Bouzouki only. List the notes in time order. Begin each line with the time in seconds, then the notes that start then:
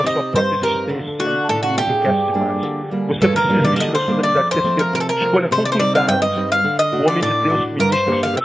0.06 D#5
0.36 C5
0.63 A#4
1.20 F#4
1.49 A4
1.63 F#4
1.78 G4
3.22 A4
3.36 A#4
3.64 D5
3.76 F5
3.80 D#5
3.95 C5
4.23 D5
4.51 C5
4.79 A#4
4.95 A#4
5.00 A4
5.09 A#4
5.52 C5
5.65 D5
5.72 C5
5.80 D5
5.95 F5
6.09 G5
6.22 D#5
6.52 F5
6.79 D#5
7.08 D5
7.23 D5
7.80 A#4
7.92 C5
8.23 F5
8.37 G5